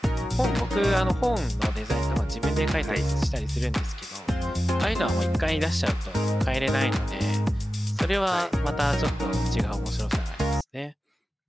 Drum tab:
HH |-xox-xox-xox-xox|-xox-xox-xox-xox|-xox-xox-xox-xox|-xox-xox-xox-xox|
SH |xxxxxxxxxxxxxxxx|xxxxxxxxxxxxxxxx|xxxxxxxxxxxxxxxx|xxxxxxxxxxxxxxxx|
CP |----x-------x---|----x-------x---|----x-------x---|----x-------x---|
BD |o---o---o---o---|o---o---o---o---|o---o---o---o---|o---o---o---o---|

HH |-xox-xox-xox-xox|
SH |xxxxxxxxxxxxxxxx|
CP |----x-------x---|
BD |o---o---o---o---|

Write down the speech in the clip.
本、僕、あの本のデザインとか自分で書いたやつしたりするんですけど、ああいうのはもう一回出しちゃうと変えれないので、それははいまたちょっと違う面白さがありますね。